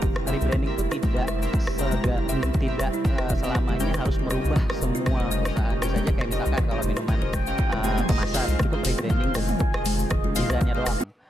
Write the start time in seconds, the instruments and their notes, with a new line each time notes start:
Already playing: analog synth pad A#3, synth keys C4 G4 A#4 A#5
0.02 analog synth bass F1, analog synth pad C3 G3 E4, kalimba G4, kick, low conga, cabasa
0.16 kalimba E4, cross-stick
0.27 synth keys C4 G4 A#4 E5, kalimba E5, cabasa
0.41 analog synth bass C2, cabasa
0.52 kalimba E4, kick, cross-stick, high conga, low conga, cabasa
0.66 synth keys C4 G4 A#4 E5, kalimba G4
0.78 analog synth bass F1, cabasa
0.91 kalimba E4, cross-stick, cabasa
1.03 synth keys C4 G4 A#4 E5, kick, high conga, cabasa
1.17 analog synth bass F1, kalimba C5
1.28 kalimba E5, cross-stick, high conga, cabasa
1.42 synth keys C4 G4 A#4 E5, cabasa
1.53 kalimba E4, kick, high conga, cabasa
1.67 analog synth bass F1, kalimba G4, cross-stick
1.78 synth keys C4 G4 A#4 A#5, kalimba C5, cabasa
1.92 high conga, cabasa
2.04 analog synth bass F1, analog synth pad C4, kalimba G4, kick, cross-stick, low conga, cabasa
2.18 kalimba E4
2.29 synth keys C4 G4 A#4 E5, kalimba E5, cabasa
2.43 analog synth bass C2, cross-stick, cabasa
2.54 kalimba E4, kick, high conga, low conga, cabasa
2.68 synth keys C4 G4 A#4 E5, kalimba G4
2.79 analog synth bass F1, cross-stick, cabasa
2.93 kalimba E4, cabasa
3.04 synth keys C4 G4 A#4 E5, kick, cabasa
3.18 analog synth bass F1, kalimba C5, cross-stick
3.29 kalimba E5, kick, cabasa
3.43 synth keys C4 G4 A#4 E5, cabasa
3.55 kalimba E4, kick, cross-stick, cabasa
3.69 analog synth bass F1, kalimba G4, high conga, low conga
3.80 synth keys C#4 G4 A#4 G5, kalimba C5, high conga, cabasa
3.94 cross-stick, cabasa
4.05 analog synth bass F1, analog synth pad C#3 A#3 D#4, kalimba G4, kick, low conga, cabasa
4.19 kalimba F4
4.30 synth keys C#4 G4 A#4 D#5, kalimba D#5, cross-stick, cabasa
4.45 analog synth bass C2, cabasa
4.56 kalimba F4, kick, high conga, low conga, cabasa
4.70 synth keys C#4 G4 A#4 D#5, kalimba G4, cross-stick
4.81 analog synth bass F1, cabasa
4.95 kalimba F4, cabasa
5.06 synth keys C#4 G4 A#4 D#5, kick, cross-stick, high conga, cabasa
5.20 analog synth bass F1, kalimba C5
5.31 kalimba D#5, high conga, cabasa
5.45 synth keys C#4 G4 A#4 D#5, cross-stick, cabasa
5.57 kalimba F4, kick, high conga, cabasa
5.70 analog synth bass F1, kalimba G4
5.82 synth keys C#4 G4 A#4 G5, kalimba C5, cross-stick, cabasa
5.96 high conga, cabasa
6.07 analog synth bass F1, kalimba G4, analog synth pad C5, kick, low conga, cabasa
6.21 kalimba F4, cross-stick
6.32 synth keys C#4 G4 A#4 D#5, kalimba D#5, cabasa
6.46 analog synth bass C2, cabasa
6.57 kalimba F4, kick, cross-stick, high conga, low conga, cabasa
6.71 synth keys C#4 G4 A#4 D#5, kalimba G4
6.82 analog synth bass F1, cabasa
6.97 kalimba F4, cross-stick, cabasa
7.08 synth keys C#4 G4 A#4 D#5, kick, low conga, cabasa
7.22 analog synth bass F1, kalimba C5
7.33 kalimba C5, analog synth lead G5, kick, cross-stick, high conga, cabasa
7.46 synth keys C#4 G4 A#4 D#5, kalimba F5, cabasa
7.58 kalimba F4, kick, high tom, cabasa
7.72 analog synth bass F1, kalimba F4, cross-stick, high tom, high conga, low conga
7.83 synth keys D#4 G#4 C5 G#5, kalimba G4, high conga, cabasa
7.98 mid tom, cabasa
8.09 analog synth bass F1, analog synth pad D#3 G#3 C4 F4, kalimba G#4, analog synth lead D#5, kick, crash, high conga, low conga, cabasa
8.23 kalimba F4, cross-stick, high conga
8.34 synth keys G#3 D#4 F4 C5, kalimba D#5, analog synth lead F5, open hi-hat, cabasa
8.48 analog synth bass C2, cabasa
8.59 kalimba F4, kick, cross-stick, high conga, low conga, cabasa
8.73 synth keys G#3 D#4 F4 C5, kalimba G#4
8.84 analog synth bass F1, open hi-hat, cabasa
8.98 kalimba F4, cross-stick, mid tom, cabasa
9.09 synth keys G#3 D#4 F4 C5, analog synth lead F5, kick, cabasa
9.24 analog synth bass F1, kalimba C5
9.34 kalimba D#5, analog synth lead G#5, cross-stick, open hi-hat, high conga, cabasa
9.48 mid tom, cabasa
9.59 kalimba F4, kick, cabasa
9.74 analog synth bass F1, synth keys G#3 D#4 F4 D#5, kalimba G#4, cross-stick
9.85 kalimba C5, open hi-hat, high conga, cabasa
9.99 cabasa
10.10 analog synth bass F1, analog synth pad A#3, kalimba G#4, analog synth lead D#5, kick, cross-stick, high conga, low conga, cabasa
10.24 kalimba F4, high conga
10.35 synth keys G#3 D#4 F4 C5, kalimba D#5, analog synth lead F5, open hi-hat, cabasa
10.50 analog synth bass C2, cross-stick, cabasa
10.61 kalimba F4, analog synth lead F5, kick, high conga, low conga, cabasa
10.75 synth keys G#3 D#4 F4 C5, kalimba G#4
10.86 analog synth bass F1, cross-stick, open hi-hat, cabasa
11.00 kalimba F4, mid tom, cabasa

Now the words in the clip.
rebranding itu tidak sega, tidak eh, selamanya harus merubah semua perusahaan. Bisa aja kayak misalkan kalau minuman eh, kemasan cukup rebranding bentuk desainnya doang.